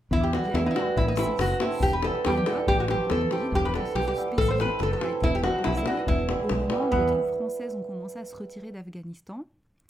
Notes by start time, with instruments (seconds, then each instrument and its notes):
0.11 fingered electric bass E2, resonator guitar played with a steel bar E4, davul low
0.23 resonator guitar played with a steel bar G4
0.32 hammered dulcimer E3 G3 B3 E4, resonator guitar played with a steel bar F#4, davul high
0.45 davul high
0.54 fingered electric bass E2, resonator guitar played with a steel bar E4, davul high
0.66 resonator guitar played with a steel bar D#4 E4
0.71 resonator guitar played with a steel bar E4
0.75 hammered dulcimer E3 G3 B3 E4, resonator guitar played with a steel bar F#4, davul high
0.86 davul high
0.97 fingered electric bass A1, resonator guitar played with a steel bar E4, davul low
1.08 resonator guitar played with a steel bar D#4
1.17 hammered dulcimer E3 A3 C4 E4, resonator guitar played with a steel bar E4, davul high
1.29 davul high
1.39 fingered electric bass F#1, resonator guitar played with a steel bar F#4, davul high
1.60 hammered dulcimer E3 A3 C4 E4, resonator guitar played with a steel bar E4, davul high
1.72 davul high
1.80 fingered electric bass E1, resonator guitar played with a steel bar G4, davul low
1.93 resonator guitar played with a steel bar B4
2.03 hammered dulcimer E3 G3 B3 E4, resonator guitar played with a steel bar A4, davul high
2.15 davul high
2.25 fingered electric bass E2, resonator guitar played with a steel bar G4, davul high
2.37 resonator guitar played with a steel bar G4
2.46 hammered dulcimer E3 G3 B3 E4, resonator guitar played with a steel bar A4, davul high
2.58 davul high
2.67 fingered electric bass A1, resonator guitar played with a steel bar G4, davul low
2.78 resonator guitar played with a steel bar F#4, davul high
2.88 hammered dulcimer E3 A3 C4 E4, resonator guitar played with a steel bar G4, davul high
3.00 davul high
3.10 fingered electric bass E2, resonator guitar played with a steel bar A4, davul high
3.21 davul high
3.31 hammered dulcimer E3 A3 C4 E4, resonator guitar played with a steel bar G4, davul high
3.43 davul high
3.52 fingered electric bass E1, resonator guitar played with a steel bar G4, davul low
3.65 resonator guitar played with a steel bar B4
3.74 hammered dulcimer E3 G3 B3 E4, resonator guitar played with a steel bar A4, davul high
3.85 davul high
3.95 fingered electric bass B1, resonator guitar played with a steel bar G4, davul high
4.08 resonator guitar played with a steel bar G4
4.16 hammered dulcimer E3 G3 B3 E4
4.28 davul high
4.38 fingered electric bass A1, resonator guitar played with a steel bar A4, davul low
4.51 resonator guitar played with a steel bar C5
4.59 hammered dulcimer E3 A3 C4 E4, resonator guitar played with a steel bar B4, davul high
4.72 davul high
4.80 fingered electric bass F#1, resonator guitar played with a steel bar A4, davul high
4.93 resonator guitar played with a steel bar A4
5.01 hammered dulcimer E3 A3 C4 E4, davul high
5.13 davul high
5.22 fingered electric bass E1, resonator guitar played with a steel bar E4, davul low
5.35 resonator guitar played with a steel bar G4
5.44 hammered dulcimer E3 G3 B3 E4, resonator guitar played with a steel bar F#4, davul high
5.56 davul high
5.64 fingered electric bass B1, resonator guitar played with a steel bar E4, davul high
5.77 resonator guitar played with a steel bar E4
5.86 hammered dulcimer E3 G3 B3 E4, resonator guitar played with a steel bar F#4, davul high
5.97 davul high
6.07 fingered electric bass E1, resonator guitar played with a steel bar E4, davul low
6.19 davul high
6.28 hammered dulcimer E3 G3 B3 E4, davul high
6.40 davul high
6.49 fingered electric bass B1, davul high
6.70 hammered dulcimer E3 G3 B3 E4, davul high
6.83 davul high
6.92 fingered electric bass E2, hammered dulcimer E3 G3 B3 E4, resonator guitar played with a steel bar B3, davul low